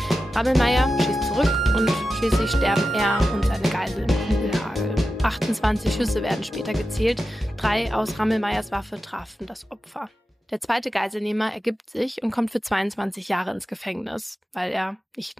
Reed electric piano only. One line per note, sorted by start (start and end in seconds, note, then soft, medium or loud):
0.55 1.18 C#3 medium
0.55 0.68 C#4 medium
0.55 0.68 F4 medium
0.55 0.68 G#4 medium
0.55 0.68 C#5 medium
0.77 1.26 C#4 medium
0.77 0.83 E4 medium
0.77 1.26 G#4 medium
0.77 1.26 C#5 medium
0.83 1.29 F4 medium
2.32 2.95 A#2 medium
2.32 2.44 C#4 medium
2.32 2.44 F4 medium
2.32 2.45 A#4 medium
2.32 2.44 C#5 medium
2.54 3.03 C#4 medium
2.54 3.03 F4 medium
2.54 3.03 A#4 medium
2.54 3.03 C#5 medium
4.09 4.71 G#2 medium
4.09 4.21 D#4 medium
4.09 4.21 G#4 medium
4.09 4.21 C5 loud
4.31 4.55 D#4 medium
4.31 4.56 G#4 medium
4.31 4.56 C5 medium
4.75 5.24 D#4 medium
4.75 5.24 G#4 medium
4.75 5.24 C5 medium
5.86 6.49 G#2 medium
5.86 5.98 D#4 medium
5.86 5.98 G#4 medium
5.86 5.98 C5 loud
6.08 6.33 D#4 medium
6.08 6.33 G#4 medium
6.08 6.33 C5 medium
6.53 7.01 D#4 medium
6.53 7.01 G#4 medium
6.53 6.58 A#4 medium
6.58 7.04 C5 medium
7.63 8.26 C#3 medium
7.63 7.75 F4 medium
7.63 7.76 G#4 medium
7.63 7.75 C#5 loud
7.85 8.10 F4 medium
7.85 8.10 G#4 medium
7.85 8.10 C#5 loud
8.29 8.79 F4 medium
8.29 8.79 G#4 medium
8.29 8.79 C#5 medium
9.41 10.04 A#2 medium
9.41 9.53 F4 medium
9.41 9.53 A#4 medium
9.41 9.53 C#5 medium
9.63 9.87 F4 medium
9.63 9.87 A#4 medium
9.63 9.88 D#5 loud
10.07 10.56 F4 medium
10.07 10.56 A#4 medium
10.07 10.56 C#5 medium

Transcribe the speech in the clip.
Rammelmeier schießt zurück und schließlich sterben er und seine Geisel im Kugelhagel. 28 Schüsse werden später gezählt, drei aus Rammelmeiers Waffe trafen das Opfer. Der zweite Geiselnehmer ergibt sich und kommt für 22 Jahre ins Gefängnis, weil er nicht